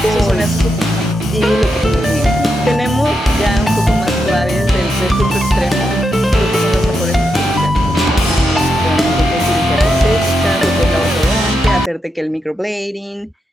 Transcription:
Already playing: A2 E3 G5
0.00 A1 A3
0.19 A1 A2 E3, kick
0.30 kick
0.39 E2 A2 E3, open hi-hat
0.59 A2 E3, kick
0.80 A1 A2 E3, snare, open hi-hat
0.92 snare
1.01 A1 A2 E3
1.21 C#2 A2 E3, open hi-hat
1.42 A2 E3 A3 C5
1.62 D1 D2 A2 D3, kick, open hi-hat
1.83 D1 D2 A2 A4, kick
1.94 kick
2.04 D1 D2 A2 D5, open hi-hat
2.24 D1 D2 A2 F5, kick
2.44 D2 A2, snare, open hi-hat
2.65 D2 A2 A5
2.84 D1 D2 A2, open hi-hat
3.06 D2 A2 D3
3.25 D1 D2 A2 D3, kick, open hi-hat
3.46 D1 D2 A2, kick
3.57 kick
3.67 A1 D2 A2 A5, open hi-hat
3.87 D2 A2 F5, kick
4.07 D1 D2 A2 C5, snare, open hi-hat
4.19 snare
4.28 D1 D2 A2 D5
4.48 B1 D2 A2, open hi-hat
4.67 C2 C3 G3 C4, kick
4.89 C2 C3 G3 C4, open hi-hat
5.10 C2 C3 G3 D6, kick
5.20 C6, kick
5.29 C2 C3 G3 A5, open hi-hat
5.41 C6
5.51 C2 C3 G3 A5, kick
5.62 G5
5.70 C2 C3 G3 D5, snare, open hi-hat
5.81 G5, snare
5.91 C3 G3 D5
6.03 C5
6.12 B1 C3 G3 A4, open hi-hat
6.24 C5
6.33 A1 A2 E3 A3 A4, kick
6.52 A1 A2 E3 A3 A4, open hi-hat
6.74 A1 A2 E3, kick
6.84 kick
6.93 E2 A2 E3, open hi-hat
7.14 A2 E3 F5, kick
7.34 G1 G2 D3 G3 G5, snare, open hi-hat
7.46 snare
7.55 G1 G2 D3 B5
7.75 E1 G2 D3, kick
7.95 G2 D3 G3, snare
8.07 floor tom
8.16 F1 F2 C3 F3, kick, crash
8.38 F1 F2 C3 F3, kick
8.57 F2 C3 F3 A5, open hi-hat
8.61 F1
8.78 F1 F2 C3 F3
8.98 F1 F2 C3 F3 F5, snare, open hi-hat
9.18 F2 C3 F3, kick
9.39 F1 F2 C3 F3, open hi-hat
9.51 snare
9.62 D1 F2 C3 F3
9.78 F1 F2 C3 E5, kick, open hi-hat
9.83 F3
10.01 F1 F2 C3 F3, kick
10.22 F1 F2 C3 F3, open hi-hat
10.41 F2 C3 F3
10.45 F3
10.61 F1 F2 C3 F3 D5, snare, open hi-hat
10.82 F1 F2 C3 F3, kick
11.03 F1 F2 C3 F3, open hi-hat
11.14 snare
11.23 C2 C3 G3 C4, kick, crash
11.44 C2 C3 G3 C4
11.64 C2 C3 G3 C4, kick
11.68 B5

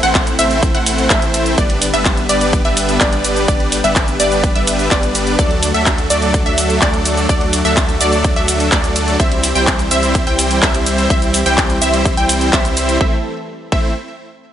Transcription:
Already playing: C3 E3 A3 E4
0.03 A1 A3 C4 E4 C5 F#5, closed hi-hat, shaker
0.15 kick, clap, closed hi-hat, shaker
0.27 closed hi-hat, shaker
0.39 A1 A3 C4 E4 C5 E5, open hi-hat, ride, shaker
0.51 closed hi-hat, shaker
0.63 kick, closed hi-hat, shaker
0.74 A1 A3 C4 E4 C5 F#5, closed hi-hat
0.86 open hi-hat, ride, shaker
0.98 closed hi-hat, shaker
1.10 A1 E5, kick, clap, closed hi-hat, shaker
1.22 closed hi-hat, shaker
1.34 open hi-hat, ride, shaker
1.46 closed hi-hat, shaker
1.58 G1 D3 G3 B3 D4 G4 B4 D5, kick, closed hi-hat, shaker
1.70 closed hi-hat
1.82 open hi-hat, ride, shaker
1.94 G1 G3 B3 D4 B4 E5, closed hi-hat, shaker
2.05 kick, clap, closed hi-hat, shaker
2.17 closed hi-hat, shaker
2.29 G1 G3 B3 D4 B4 D5, open hi-hat, ride, shaker
2.41 closed hi-hat, shaker
2.53 kick, closed hi-hat, shaker
2.65 G1 G3 B3 D4 B4 E5, closed hi-hat
2.77 open hi-hat, ride, shaker
2.89 closed hi-hat, shaker
3.01 G1 G3 D4 D5, kick, clap, closed hi-hat, shaker
3.13 closed hi-hat, shaker
3.24 open hi-hat, ride, shaker
3.36 closed hi-hat, shaker
3.48 G1 G3 B3 D4 B4 D5, kick, closed hi-hat, shaker
3.60 closed hi-hat
3.72 open hi-hat, ride, shaker
3.84 G1 G3 B3 D4 B4 E5, closed hi-hat, shaker
3.96 kick, clap, closed hi-hat, shaker
4.08 closed hi-hat, shaker
4.20 G1 G3 B3 D4 B4 D5, open hi-hat, ride, shaker
4.32 closed hi-hat, shaker
4.44 kick, closed hi-hat, shaker
4.55 G1 G3 B3 D4 B4 E5, closed hi-hat
4.67 open hi-hat, ride, shaker
4.79 closed hi-hat, shaker
4.91 G1 G3 D4 D5, kick, clap, closed hi-hat, shaker
5.03 closed hi-hat, shaker
5.15 open hi-hat, ride, shaker
5.27 closed hi-hat, shaker
5.39 D2 F#3 A3 D4 F#4 A4 D5, kick, closed hi-hat, shaker
5.51 closed hi-hat
5.63 open hi-hat, ride, shaker
5.74 D2 F#3 A3 D4 A4 E5, closed hi-hat, shaker
5.86 kick, clap, closed hi-hat, shaker
5.98 closed hi-hat, shaker
6.10 D2 F#3 A3 D4 A4 D5, open hi-hat, ride, shaker
6.22 closed hi-hat, shaker
6.34 kick, closed hi-hat, shaker
6.46 D2 F#3 A3 D4 A4 E5, closed hi-hat
6.58 open hi-hat, ride, shaker
6.70 closed hi-hat, shaker
6.82 D2 F#3 A3 D4 A4 D5, kick, clap, closed hi-hat, shaker
6.94 closed hi-hat, shaker
7.05 open hi-hat, ride, shaker
7.17 closed hi-hat, shaker
7.29 D2 F#3 A3 D4 A4 D5, kick, closed hi-hat, shaker
7.41 closed hi-hat
7.53 open hi-hat, ride, shaker
7.65 D2 F#3 A3 D4 A4 E5, closed hi-hat, shaker
7.77 kick, clap, closed hi-hat, shaker
7.89 closed hi-hat, shaker
8.01 D2 F#3 A3 D4 A4 D5, open hi-hat, ride, shaker
8.13 closed hi-hat, shaker
8.24 kick, closed hi-hat, shaker
8.36 D2 F#3 A3 D4 A4 E5, closed hi-hat
8.48 open hi-hat, ride, shaker
8.60 closed hi-hat, shaker
8.72 D2 D5, kick, clap, closed hi-hat, shaker
8.84 closed hi-hat, shaker
8.96 open hi-hat, ride, shaker
9.08 closed hi-hat, shaker
9.20 C2 E3 G3 C4 E4 G4 C5 E5, kick, closed hi-hat, shaker
9.32 closed hi-hat
9.44 open hi-hat, ride, shaker
9.55 C2 G3 C4 E4 C5 G5, closed hi-hat, shaker
9.67 kick, clap, closed hi-hat, shaker
9.79 closed hi-hat, shaker
9.91 C2 G3 C4 E4 C5 E5, open hi-hat, ride, shaker
10.03 closed hi-hat, shaker
10.15 kick, closed hi-hat, shaker
10.27 C2 G3 C4 E4 C5 G5, closed hi-hat
10.39 open hi-hat, ride, shaker
10.51 closed hi-hat, shaker
10.63 C2 E5, kick, clap, closed hi-hat, shaker
10.74 closed hi-hat, shaker
10.86 open hi-hat, ride, shaker
10.98 closed hi-hat, shaker
11.10 C2 G3 C4 E4 C5 E5, kick, closed hi-hat, shaker
11.22 closed hi-hat, shaker
11.34 open hi-hat, ride, shaker
11.46 C2 G3 C4 E4 C5 G5, closed hi-hat, shaker
11.58 kick, clap, closed hi-hat, shaker
11.70 closed hi-hat, shaker
11.82 C2 G3 C4 E4 C5 E5, open hi-hat, ride, shaker
11.94 closed hi-hat, shaker
12.05 kick, closed hi-hat, shaker
12.17 C2 G3 C4 E4 C5 G5, closed hi-hat, shaker
12.29 open hi-hat, ride, shaker
12.41 closed hi-hat, shaker
12.53 C2 G3 C4 E4 C5 E5, kick, clap, closed hi-hat, shaker
12.65 closed hi-hat, shaker
12.77 open hi-hat, ride, shaker
12.89 closed hi-hat, shaker
13.01 A1 E3 A3 C4 E4 A4 C5 E5, kick
13.72 A1 A3 C4 E4 C5 E5, kick

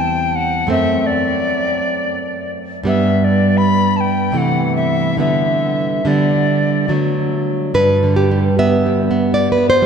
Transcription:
Already playing: E2 G3 C4
0.00 G5
0.35 F#5
0.67 F#2 A3 C4
0.71 E5
1.06 D5
2.83 G2 G3 B3
2.88 E5
3.24 D5
3.57 B5
3.96 A5
4.00 G5
4.32 C3 E3 A3
4.37 F#5
4.76 E5
5.17 D3 G3 B3 E5
6.05 D3 G3 B3 D5
6.88 D3 F#3 A3
7.74 G2 B4
8.03 D3
8.16 G4
8.31 G3
8.59 B3 E5
8.86 G3
9.11 B3
9.34 G3 D5
9.52 B4
9.58 B3
9.70 C5
9.82 G3

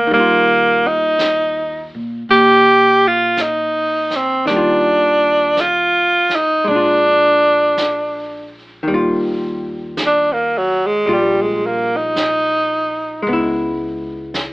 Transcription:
Already playing: A#3 G#4 C#5
0.07 D#3
0.11 D#2 G3 A#3, brush sweep
0.19 F4
0.87 D#4
1.19 brush sweep, snare, hi-hat pedal
1.95 A#2
2.29 A#2 G4, brush sweep
3.07 F4
3.37 brush sweep, snare, hi-hat pedal
3.42 D#4
4.10 snare
4.16 C4
4.46 D#2 D#3 D4, brush sweep, snare
4.50 G3
4.56 F4
5.57 F4, brush sweep, snare, hi-hat pedal
6.29 snare
6.36 D#4
6.64 A#1 G#3 D4, brush sweep
6.71 D4
6.75 F4
7.77 brush sweep, snare, hi-hat pedal
8.83 D#3
8.87 D#2 G3, brush sweep
8.94 F4
9.97 brush sweep, snare, hi-hat pedal
10.06 D4
10.32 A#3
10.58 F#3
10.86 G#3
11.06 A#1 G3 F4, brush sweep
11.13 G3
11.41 G#3
11.66 A#3
11.96 D#4
12.16 brush sweep, snare, hi-hat pedal
13.22 G#3, brush sweep
13.27 C#2 B3
13.33 E4
14.34 brush sweep, snare, hi-hat pedal

